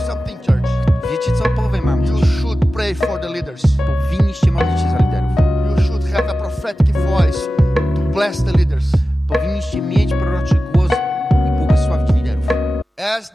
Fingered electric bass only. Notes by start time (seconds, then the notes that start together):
Already playing: C#2
0.26 muted fingered electric bass stroke
0.49 B1
1.05 muted fingered electric bass stroke
1.28 A#1
1.44 B1
1.84 C#2
3.42 muted fingered electric bass stroke
3.64 C#2
4.20 muted fingered electric bass stroke
4.43 C2
4.60 E2
5.00 B1
5.39 C#2
6.58 muted fingered electric bass stroke
6.80 C#2
7.36 muted fingered electric bass stroke
7.59 C2
7.76 D2
8.38 B1
8.54 C#2
9.73 muted fingered electric bass stroke
9.96 C2
10.52 muted fingered electric bass stroke
10.75 C#2
11.31 C#2
11.70 C#2